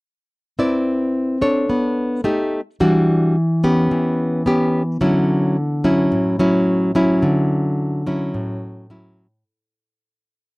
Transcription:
0.59 C4 E4 B4 D5
1.41 D4 A4 C#5
1.69 B3
2.24 A3 D#4 G4
2.80 E3 G3 D4 F#4
3.64 B3 C#4 G4
3.91 E3
4.46 B3 C#4 G4
5.01 D3 F#3 C#4 E4
5.84 F#3 C#4 E4
6.12 A2
6.39 F#3 C#4 E4
6.95 F#3 C#4 E4
7.22 D3
8.07 F#3 C#4 E4
8.34 A2
8.90 F#3 C#4 E4

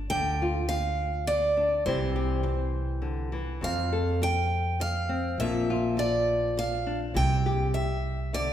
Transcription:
Already playing: F4
0.10 D2 D3 D4 G5
0.42 F4
0.68 F5, muted nylon-string guitar stroke
1.27 D5, muted nylon-string guitar stroke
1.57 D4
1.86 C2 C3 E3 C4 E4 G4 C5
2.16 G4
2.43 muted nylon-string guitar stroke
3.02 D3
3.32 E3
3.61 F2 C4 F5
3.93 A4
4.22 G5, muted nylon-string guitar stroke
4.80 F5, muted nylon-string guitar stroke
5.09 C4
5.38 A#1 A#2 F3 A#3 F4 E5
5.42 D4
5.70 F4
5.97 D5, muted nylon-string guitar stroke
6.57 F5, muted nylon-string guitar stroke
6.86 D4
7.14 C2 C3 E4 G5
7.46 G4
7.74 E5, muted nylon-string guitar stroke
8.33 D3 D5

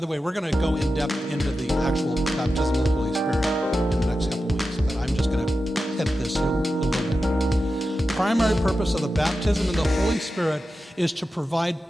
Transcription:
0.52 C2 G3 C4 D#4 A#4, kick, closed hi-hat
0.82 kick, closed hi-hat
1.00 F1, closed hi-hat
1.11 snare, clap, closed hi-hat
1.40 kick, snare, closed hi-hat
1.59 closed hi-hat
1.69 F1 F3 C4 D#4 A4, closed hi-hat
1.77 A#4
1.88 G1
1.98 closed hi-hat
2.16 F1, closed hi-hat
2.27 F1, snare, clap, closed hi-hat
2.46 F1, kick
2.56 C2 G3 C4 D#4 A#4, closed hi-hat
2.74 closed hi-hat
2.86 kick, closed hi-hat
3.15 D5 G5, closed hi-hat
3.33 A#1, kick, closed hi-hat
3.44 A#4 D#5, snare, clap, closed hi-hat
3.63 G4 C5
3.72 A#1 F3 A#3 D4 A4, closed hi-hat
3.92 kick, closed hi-hat
4.02 kick, closed hi-hat
4.20 A1
4.32 closed hi-hat
4.50 A#1, kick, closed hi-hat
4.60 snare, clap, closed hi-hat
4.79 C2, kick
4.90 A#1, closed hi-hat
5.08 B1, closed hi-hat
5.18 C2 G3 C4 D#4 A#4, kick, closed hi-hat
5.48 kick, closed hi-hat
5.66 F1, closed hi-hat
5.77 snare, clap, closed hi-hat
6.06 kick, snare, closed hi-hat
6.25 closed hi-hat
6.35 F1 F3 C4 D#4 A#4, closed hi-hat
6.54 G1
6.65 closed hi-hat
6.83 F1, closed hi-hat
6.93 F1, snare, clap, closed hi-hat
7.12 F1, kick
7.22 C2 G3 C4 D4 A#4, closed hi-hat
7.30 D#4
7.41 closed hi-hat
7.52 kick, closed hi-hat
7.81 closed hi-hat
7.99 A#1, kick, closed hi-hat
8.10 snare, clap, closed hi-hat
8.38 A#1 F3 A#3 D4 A4, open hi-hat
8.58 kick, closed hi-hat
8.68 kick, closed hi-hat
8.87 A1
8.97 closed hi-hat
9.16 A#1, kick, closed hi-hat
9.26 snare, clap, closed hi-hat
9.45 C2, kick
9.56 A#1, open hi-hat
9.74 B1, snare, closed hi-hat
9.85 C2 G3 C4 D#4 A#4, kick, crash

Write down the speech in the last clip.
the way, we're going to go in depth into the actual baptism of the Holy Spirit in the next couple of weeks, but I'm just going to hit this here a little bit. Primary purpose of the baptism in the Holy Spirit is to provide